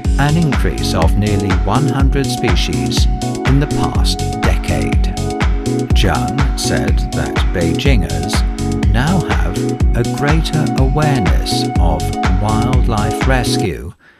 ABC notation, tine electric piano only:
X:1
M:4/4
L:1/16
Q:"Swing 16ths" 1/4=123
K:F#m
V:1 name="Tine electric piano"
[A,CEG]3 [A,CEG]3 [A,CEG]4 [A,CEG]4 [A,CEG] z | [A,CEF]3 [A,CEF]3 [A,CEF]4 [A,CEF]4 [A,CEG] z | [A,CEG]3 [A,CEG]3 [A,CEG]4 [A,CEG]4 [A,CEG] z | [A,CEF]3 [A,CEF]3 [A,CEF]4 [A,CEF]4 [A,CEG] z |
[A,CEG]3 [A,CEG]3 [A,CEG]4 [A,CEG]4 [A,CEG] z | [A,CEF]3 [A,CEF]3 [A,CEF]4 [A,CEF]4 [A,CEG] z | [A,CEG]3 [A,CEG]3 [A,CEG]4 [A,CEG]4 [A,CEG] z |]